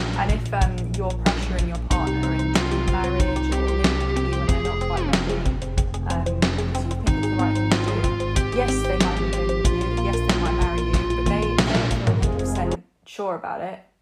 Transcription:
Already playing: analog synth bass A#1
0.13 closed hi-hat
0.29 kick, closed hi-hat
0.46 closed hi-hat
0.61 kick, closed hi-hat
0.78 closed hi-hat
0.94 closed hi-hat
1.10 closed hi-hat
1.26 snare, closed hi-hat
1.43 closed hi-hat
1.59 kick, closed hi-hat
1.75 closed hi-hat
1.91 analog synth bass C2, synth arpeggio sound C4, lead electric guitar D#4, kick, closed hi-hat
2.07 synth arpeggio sound G4, closed hi-hat
2.23 synth arpeggio sound C4, closed hi-hat
2.39 synth arpeggio sound C5, closed hi-hat
2.55 synth arpeggio sound C4, lead electric guitar F4, snare, closed hi-hat
2.71 synth arpeggio sound G4, closed hi-hat
2.87 synth arpeggio sound C4, kick, closed hi-hat
3.04 synth arpeggio sound C5, closed hi-hat
3.20 synth arpeggio sound C4, lead electric guitar D#4, kick, closed hi-hat
3.36 synth arpeggio sound G4, closed hi-hat
3.52 synth arpeggio sound C4, lead electric guitar G4, closed hi-hat
3.68 synth arpeggio sound C5, closed hi-hat
3.84 synth arpeggio sound C4, snare, closed hi-hat
4.00 synth arpeggio sound G4, closed hi-hat
4.16 synth arpeggio sound C4, lead electric guitar G4, closed hi-hat
4.33 synth arpeggio sound C5, closed hi-hat
4.48 analog synth bass F1, synth arpeggio sound C4, lead electric guitar G#4, kick, closed hi-hat
4.65 synth arpeggio sound G#4, closed hi-hat
4.81 synth arpeggio sound C4, closed hi-hat
4.97 synth arpeggio sound C5, closed hi-hat
5.13 synth arpeggio sound C4, snare, closed hi-hat
5.29 synth arpeggio sound G#4, closed hi-hat
5.45 synth arpeggio sound C4, kick, closed hi-hat
5.62 synth arpeggio sound C5, closed hi-hat
5.78 synth arpeggio sound C4, kick, closed hi-hat
5.94 synth arpeggio sound G#4, closed hi-hat
6.10 synth arpeggio sound C4, closed hi-hat
6.26 synth arpeggio sound C5, closed hi-hat
6.42 synth arpeggio sound C4, snare, closed hi-hat
6.58 synth arpeggio sound G#4, closed hi-hat
6.75 synth arpeggio sound C4, closed hi-hat
6.91 synth arpeggio sound C5, closed hi-hat
7.07 analog synth bass G#1, synth arpeggio sound C4, lead electric guitar D#4, kick, closed hi-hat
7.23 synth arpeggio sound G#4, closed hi-hat
7.39 synth arpeggio sound C4, closed hi-hat
7.55 synth arpeggio sound C5, closed hi-hat
7.72 synth arpeggio sound C4, lead electric guitar F4, snare, closed hi-hat
7.88 synth arpeggio sound G#4, closed hi-hat
8.04 synth arpeggio sound C4, kick, closed hi-hat
8.20 synth arpeggio sound C5, closed hi-hat
8.36 synth arpeggio sound C4, lead electric guitar G4, kick, closed hi-hat
8.52 synth arpeggio sound G#4, closed hi-hat
8.68 synth arpeggio sound C4, closed hi-hat
8.85 synth arpeggio sound C5, closed hi-hat
9.01 synth arpeggio sound C4, snare, closed hi-hat
9.17 synth arpeggio sound G#4, closed hi-hat
9.33 synth arpeggio sound C4, closed hi-hat
9.49 synth arpeggio sound C5, closed hi-hat
9.65 analog synth bass A#1, synth arpeggio sound A#3, lead electric guitar F4, kick, closed hi-hat
9.81 synth arpeggio sound F4, closed hi-hat
9.97 synth arpeggio sound A#3, closed hi-hat
10.13 synth arpeggio sound A#4, closed hi-hat
10.29 synth arpeggio sound A#3, snare, closed hi-hat
10.46 synth arpeggio sound F4, closed hi-hat
10.61 synth arpeggio sound A#3, kick, closed hi-hat
10.78 synth arpeggio sound A#4, closed hi-hat
10.93 synth arpeggio sound A#3, kick, snare, closed hi-hat
11.10 synth arpeggio sound F4, closed hi-hat
11.26 synth arpeggio sound A#3, kick, closed hi-hat, high tom
11.42 synth arpeggio sound A#4, closed hi-hat
11.58 synth arpeggio sound A#3, snare, closed hi-hat, mid tom
11.75 synth arpeggio sound F4, snare, closed hi-hat
11.91 synth arpeggio sound A#3, kick, closed hi-hat
12.07 synth arpeggio sound A#4, closed hi-hat, mid tom
12.22 analog synth bass F1, supersaw synth C3 F3 G#3 F4 G#4, analog polysynth C4 F4 G#4 C5, synth arpeggio sound C4, kick, closed hi-hat, riser
12.39 synth arpeggio sound G#4, closed hi-hat
12.55 synth arpeggio sound C4, closed hi-hat
12.71 synth arpeggio sound C5, closed hi-hat

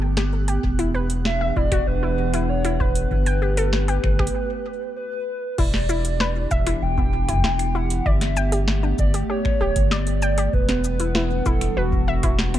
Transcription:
Already playing: analog synth bass G1, ambient pad A3 B3 G4, synth texture G4 F#6
0.17 synth arpeggio sound G4, snare, closed hi-hat
0.48 synth arpeggio sound G4, closed hi-hat
0.63 analog synth bass E1, ambient pad E3 D4 F#5, kick
0.79 synth arpeggio sound E4, closed hi-hat
0.94 synth arpeggio sound B4
1.10 closed hi-hat
1.25 soft synth lead E5, snare
1.41 synth arpeggio sound E5
1.56 analog synth bass E1, synth arpeggio sound E4, soft synth lead D5, kick
1.72 synth arpeggio sound F#4, finger snap, kick, closed hi-hat
1.87 analog synth bass E1, soft synth lead B4
2.03 synth arpeggio sound E4
2.34 synth arpeggio sound E4, finger snap, closed hi-hat
2.49 soft synth lead C#5
2.65 synth arpeggio sound E4, finger snap, closed hi-hat
2.80 soft synth lead B4, synth arpeggio sound B4, kick
2.95 closed hi-hat
3.11 analog synth bass G1, ambient pad A3 B3 G4, kick
3.26 synth arpeggio sound G5, closed hi-hat
3.42 synth arpeggio sound G4
3.57 synth arpeggio sound A4, closed hi-hat
3.73 snare
3.88 synth arpeggio sound G4, closed hi-hat
4.04 analog synth bass G1, finger snap, kick
4.19 synth arpeggio sound G4, finger snap, kick
4.27 closed hi-hat
4.96 soft synth lead B4
5.58 analog synth bass E1, ambient pad E3 B3 D4 E4 G4, synth arpeggio sound E4, soft synth lead D5, kick, crash
5.74 snare
5.89 synth arpeggio sound E4, cabasa
6.05 closed hi-hat
6.20 synth arpeggio sound B4, snare
6.51 analog synth bass E1, soft synth lead E5, synth arpeggio sound E5, kick, cabasa
6.67 synth arpeggio sound E4, finger snap, closed hi-hat
6.82 analog synth bass E1, soft synth lead G5
6.98 synth arpeggio sound B3, kick
7.29 synth arpeggio sound E4, finger snap, kick, closed hi-hat
7.31 kick
7.33 kick
7.35 kick
7.37 kick
7.40 kick
7.42 synth arpeggio sound E4, kick, snare
7.59 finger snap, closed hi-hat
7.75 synth arpeggio sound E4, soft synth lead F#5
7.90 closed hi-hat
8.06 analog synth bass G1, ambient pad A3, synth arpeggio sound D5, soft synth lead E5, kick
8.21 snare, closed hi-hat
8.37 synth arpeggio sound G5, cabasa
8.52 synth arpeggio sound G4, closed hi-hat
8.68 snare
8.83 synth arpeggio sound D4
8.99 analog synth bass G1, soft synth lead D5, kick, cabasa
9.14 synth arpeggio sound G4, closed hi-hat
9.30 synth arpeggio sound G4, soft synth lead C#5
9.45 finger snap, kick
9.60 analog synth bass D1, synth arpeggio sound G4
9.76 analog synth bass G1, kick, closed hi-hat
9.91 soft synth lead D5, synth arpeggio sound D5, snare
10.07 closed hi-hat
10.22 synth arpeggio sound G5, cabasa
10.38 synth arpeggio sound G4, closed hi-hat
10.53 analog synth bass E1, ambient pad E3 G3 D4 F#5, soft synth lead B4, kick
10.69 synth arpeggio sound B3, snare, closed hi-hat
10.84 cabasa
11.00 synth arpeggio sound E4, closed hi-hat
11.15 synth arpeggio sound E4, snare
11.46 analog synth bass E1, synth arpeggio sound E4, soft synth lead A4, kick, cabasa
11.61 finger snap, closed hi-hat
11.77 analog synth bass E1, soft synth lead F#4, synth arpeggio sound B4
11.92 kick
12.08 synth arpeggio sound E5
12.23 synth arpeggio sound E4, finger snap, kick, closed hi-hat
12.39 snare
12.54 synth arpeggio sound B3, finger snap, closed hi-hat

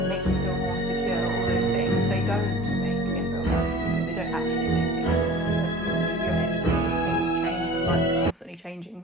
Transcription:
Already playing: sub bass F#1, french horn section F#3, violin section C#5 F#6
0.26 sub bass F#1, double bass section F#1, tuba F#1, cello section F#2, trombone section C#3 A#3, viola section F#3 A#3, french horn section A#3, violin section F#5 A#6, taiko
0.66 tuba F#1, double bass section F#1, cello section F#2, viola section C#4 F#4
1.06 cello section A#2
1.46 double bass section F#1, tuba F#1, viola section C#4 F#4, taiko low
1.86 tuba F#1, double bass section F#1, cello section G#2, viola section F#3 A#3
2.26 tuba F#1, double bass section F#1, viola section C#4 F#4
2.65 tuba F#1, double bass section F#1, cello section F#2, french horn section A#3, viola section A#3 C#4, violin section A#6
3.06 tuba F#1, double bass section F#1, viola section C#4 F#4
3.45 sub bass E1, tuba E1, double bass section E1, cello section E2, trombone section B2 E3, viola section E3 B3, french horn section B3, violin section E5 B6, taiko
3.86 tuba E1, double bass section E1, cello section E2, viola section G#3 G#4
4.25 french horn section A#3, violin section F#5 A#6
4.66 tuba E1, double bass section E1, cello section E2, viola section G#3 G#4, taiko low
5.05 tuba E1, double bass section E1, cello section E2, viola section E3 B3, french horn section G#3, violin section E5 G#6
5.45 tuba E1, double bass section E1, cello section E2, viola section G#3 G#4, violin section E5
5.86 tuba E1, double bass section E1, cello section E2, viola section E3 E4
6.25 tuba E1, double bass section E1, cello section E2, viola section G#3 G#4
6.64 sub bass E1, tuba E1, double bass section E1, cello section E2, trombone section E3 B3, french horn section E3, viola section E3 B3, violin section G#5 E6, taiko
7.05 tuba E1, double bass section E1, cello section E2, viola section G#3 G#4
7.45 french horn section F#3, violin section F#5 F#6
7.85 tuba E1, double bass section E1, cello section E2, viola section G#3 G#4, violin section E5, taiko low
8.25 tuba E1, double bass section E1, cello section E2, french horn section E3, viola section E3 B3, violin section G#5 E6

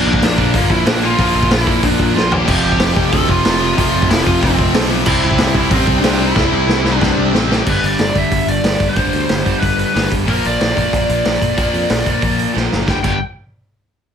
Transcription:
Already playing: overdriven electric guitar A#2 F3 A#3
0.06 picked electric bass A#1, lead electric guitar D4
0.13 kick
0.22 picked electric bass A#1, snare, open hi-hat
0.37 picked electric bass A#1, overdriven electric guitar A#2 F3 A#3, lead electric guitar D4, kick
0.54 picked electric bass G1, lead electric guitar A#3, kick, open hi-hat
0.69 picked electric bass A#1, lead electric guitar E4, kick
0.84 picked electric bass A#1, overdriven electric guitar A#2 F3 A#3, lead electric guitar D4, snare, open hi-hat
1.02 overdriven electric guitar A#2 F3 A#3, lead electric guitar F4
1.17 picked electric bass A#1, overdriven electric guitar A#2 F3 A#3, kick, open hi-hat
1.35 picked electric bass A#1
1.43 kick
1.51 picked electric bass A#1, lead electric guitar E4, snare, open hi-hat
1.65 picked electric bass A#1, overdriven electric guitar A#2 F3 A#3, kick
1.83 picked electric bass A#1, lead electric guitar D4, kick, open hi-hat
1.99 picked electric bass A#1, kick
2.14 picked electric bass A#1, overdriven electric guitar A#2 F3 A#3, lead electric guitar F4, snare
2.31 overdriven electric guitar A#2 F3 A#3, lead electric guitar G4, floor tom
2.47 picked electric bass F1, overdriven electric guitar F2 C3 F3, kick, crash
2.64 picked electric bass F1
2.72 kick
2.79 picked electric bass F1, snare, open hi-hat
2.96 picked electric bass F1, overdriven electric guitar F2 C3 F3, kick
3.11 picked electric bass D2, distorted electric guitar F2 C3 F3, lead electric guitar A4, kick, open hi-hat
3.29 picked electric bass F1, lead electric guitar F4, kick
3.44 picked electric bass F1, overdriven electric guitar F2 C3 F3, snare, open hi-hat
3.61 overdriven electric guitar F2 C3 F3
3.77 picked electric bass F1, overdriven electric guitar F2 C3 F3, lead electric guitar F4, kick, open hi-hat
3.94 picked electric bass F1
4.02 kick
4.09 picked electric bass F1, lead electric guitar E4, snare, open hi-hat
4.23 picked electric bass F1, overdriven electric guitar F2 C3 F3, lead electric guitar F4, kick
4.41 picked electric bass F1, distorted electric guitar F2 C3 F3, lead electric guitar C4, kick, open hi-hat
4.59 picked electric bass F1, kick
4.73 picked electric bass B1, overdriven electric guitar F2 C3 F3, snare, open hi-hat
4.90 overdriven electric guitar F2 C3 F3
5.05 picked electric bass C2, overdriven electric guitar C3 G3 C4, lead electric guitar E4, kick, crash
5.22 picked electric bass C2, lead electric guitar E4
5.31 kick
5.38 picked electric bass C2, snare, open hi-hat
5.54 picked electric bass C2, overdriven electric guitar C3 G3 C4, lead electric guitar E4, kick
5.70 picked electric bass A1, distorted electric guitar C3 G3 C4, lead electric guitar C4, kick, open hi-hat
5.87 picked electric bass C2, kick
5.98 overdriven electric guitar C3, lead electric guitar D4
6.03 picked electric bass C2, overdriven electric guitar G3 C4, snare, open hi-hat
6.19 overdriven electric guitar C3 G3 C4, lead electric guitar E4
6.35 picked electric bass C2, overdriven electric guitar C3 G3 C4, kick, snare
6.52 picked electric bass C2
6.67 picked electric bass C2, snare
6.84 picked electric bass C2, overdriven electric guitar C3 G3 C4, snare
6.98 picked electric bass C2, distorted electric guitar C3, lead electric guitar D4, kick
7.02 distorted electric guitar G3 C4, snare
7.17 picked electric bass C2
7.33 picked electric bass A1, overdriven electric guitar C3 G3 C4, snare
7.49 overdriven electric guitar C3 G3 C4, snare
7.65 picked electric bass G1, overdriven electric guitar G2 D3 G3, kick, crash
7.70 lead electric guitar B4
7.84 picked electric bass G1, lead electric guitar D5, open hi-hat
7.99 picked electric bass G1, lead electric guitar D5, snare, open hi-hat
8.14 picked electric bass G1, overdriven electric guitar G2 D3 G3, lead electric guitar E5, kick, open hi-hat
8.31 picked electric bass G1, kick, open hi-hat
8.47 picked electric bass G1, lead electric guitar D5, open hi-hat
8.64 picked electric bass G1, overdriven electric guitar G2 D3 G3, snare, open hi-hat
8.80 picked electric bass G1, kick, open hi-hat
8.89 lead electric guitar C5
8.96 picked electric bass G1, overdriven electric guitar G2 D3 G3, kick, open hi-hat
9.13 picked electric bass D2, open hi-hat
9.29 picked electric bass G1, snare, open hi-hat
9.44 picked electric bass G1, overdriven electric guitar G2 D3 G3, kick, open hi-hat
9.60 picked electric bass G1, lead electric guitar B4, kick, open hi-hat
9.79 lead electric guitar B4, open hi-hat
9.93 picked electric bass G1, overdriven electric guitar G2 D3 G3, snare, open hi-hat
10.12 picked electric bass G1, kick, open hi-hat
10.26 picked electric bass A#1, overdriven electric guitar A#2 F3 A#3, kick, open hi-hat
10.30 lead electric guitar A#4
10.45 picked electric bass A#1, lead electric guitar D5, open hi-hat
10.61 picked electric bass A#1, lead electric guitar D5, snare, open hi-hat
10.75 picked electric bass A#1, overdriven electric guitar A#2 F3 A#3, lead electric guitar D5, kick, open hi-hat
10.93 picked electric bass A#1, kick, open hi-hat
11.09 picked electric bass A#1, open hi-hat
11.24 picked electric bass A#1, overdriven electric guitar A#2 F3 A#3, snare, open hi-hat
11.42 picked electric bass A#1, kick, open hi-hat
11.56 picked electric bass A#1, overdriven electric guitar A#2 F3 A#3, kick, open hi-hat
11.74 picked electric bass F2, open hi-hat
11.90 picked electric bass A#1, snare, open hi-hat
12.04 picked electric bass A#1, overdriven electric guitar A#2 F3 A#3, kick, open hi-hat
12.22 picked electric bass A#1, kick, open hi-hat
12.39 open hi-hat
12.53 picked electric bass A#1, overdriven electric guitar A#2 F3 A#3, snare
12.72 picked electric bass F#1, snare
12.86 picked electric bass G1, overdriven electric guitar G2 D3 G3, kick, snare
12.90 lead electric guitar G5
13.03 picked electric bass G1, overdriven electric guitar G2 D3 G3, lead electric guitar G5, kick, crash

